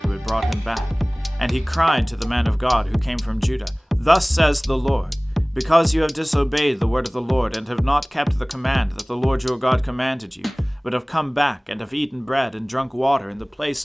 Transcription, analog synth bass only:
X:1
M:4/4
L:1/16
Q:"Swing 16ths" 1/4=124
K:Cdor
V:1 name="Analog synth bass" clef=bass
G,,,3 D,, z2 G,,,3 G,,,3 D,,3 z | G,,,3 D,, z2 G,,,3 G,,,3 G,,,3 z | G,,,3 D,, z2 G,,,3 G,,,3 G,,,3 z | z16 |
z16 | z16 | z16 |]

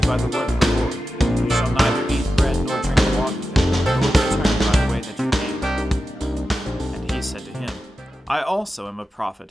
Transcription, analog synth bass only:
X:1
M:4/4
L:1/16
Q:1/4=102
K:Fmix
V:1 name="Analog synth bass" clef=bass
B,,,2 z B,,, A,,,2 z2 B,,,2 B,,,2 B,, z B,,, G,,, | F,,,2 z F,,, G,,,2 z2 F,,,2 C,,2 z G,,, A,,, B,,, | C,,2 z C, z2 C,,3 z C,,2 z B,,, C,, B,,, | C,,2 z C, z2 C,,3 z C,,2 z2 B,,,2 |]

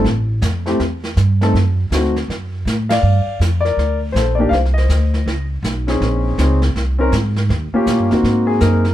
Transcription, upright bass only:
X:1
M:4/4
L:1/8
Q:"Swing" 1/4=161
K:Dm
V:1 name="Upright bass" clef=bass
A,,,2 F,,2 E,,2 G,,2 | ^F,,2 D,,2 F,,2 A,,2 | G,, z F,,2 D,,2 B,,,2 | C,,2 D,,2 ^C,,2 =B,,,2 |
B,,,2 _D,,2 C,,2 _A,,2 | _E,, z (3B,, G,, E,, _A,,2 _G,,2 |]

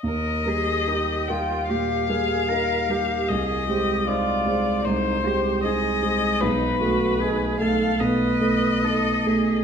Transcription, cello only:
X:1
M:4/4
L:1/8
Q:1/4=76
K:Eb
V:1 name="Cello"
B A G F G A B G | A G F2 E G A2 | ^D _G A =A =B2 A _A |]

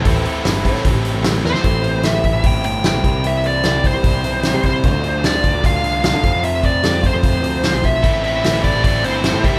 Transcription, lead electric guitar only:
X:1
M:4/4
L:1/8
Q:1/4=150
K:Am
V:1 name="Lead electric guitar"
z6 z c- | c2 e2 g g g2 | e d2 c4 c- | c2 d2 f2 f2 |
e d2 c4 e- | e e2 d d c2 e |]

